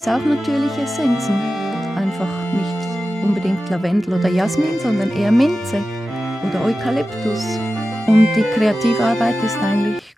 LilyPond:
<<
  \new Staff \with { instrumentName = "Violin" } { \time 6/8 \key f \major \tempo 4. = 60 e''2. | f''2~ f''8 r8 | c''4. d''4. | e''4. f''4. |
g''8 a''8 b''8 a''4. | }
  \new Staff \with { instrumentName = "Violin" } { \time 6/8 \key f \major a'4. g'4. | a'2~ a'8 r8 | c''4. bes'4. | g'4. c''8 a'8 g'8 |
c''2. | }
  \new Staff \with { instrumentName = "Viola" } { \time 6/8 \key f \major f'8 e'16 d'16 c'8 bes8 a16 g16 bes8 | c'16 d'16 e'16 d'16 c'16 bes16 a16 bes16 c'16 d'16 e'16 f'16 | a'8 g'8 f'2 | e'8 f'8 g'8 a'16 g'16 f'16 e'16 d'16 c'16 |
c''8 b'16 a'16 g'8 f'8 e'16 d'16 f'8 | }
  \new Staff \with { instrumentName = "Cello" } { \clef bass \time 6/8 \key f \major a,4. c8 d8 e8 | f2~ f8 r8 | f8 e16 d16 c8 bes,8 a,16 g,16 bes,8 | c8 d16 c16 bes,8 a,4. |
e8 d8 c2 | }
>>